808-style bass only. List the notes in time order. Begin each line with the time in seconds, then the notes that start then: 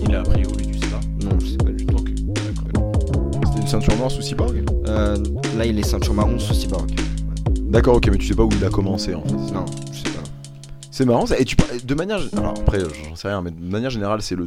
0.06 G#1
0.25 G#2
0.35 G#1
1.31 G#1
1.50 C2
1.60 G#1
1.88 G#1
2.27 G#2
2.51 G#1
2.75 G#2
2.94 D#2
3.14 C#2
3.33 C#3
3.42 C#3
4.39 C#2
4.67 C#2
4.96 C#2
5.35 C#3
5.59 C#2
5.83 C#2
6.02 C#2
6.21 G#1
6.40 G#2
6.50 G#1
7.46 G#1
7.65 C2
7.75 G#1
8.04 G#1
8.62 G#2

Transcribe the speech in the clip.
Il a appris où, lui, tu sais pas? Non, je sais pas du tout. Ok, d'accord. C'était une ceinture noire sous cyborg? Euh, là, il est ceinture marron sous cyborg. D'accord, ok, mais tu sais pas où il a commencé en fait. Non, je sais pas. C'est marrant ça. Et tu de manière, alors après, j'en sais rien, mais de manière générale, c'est le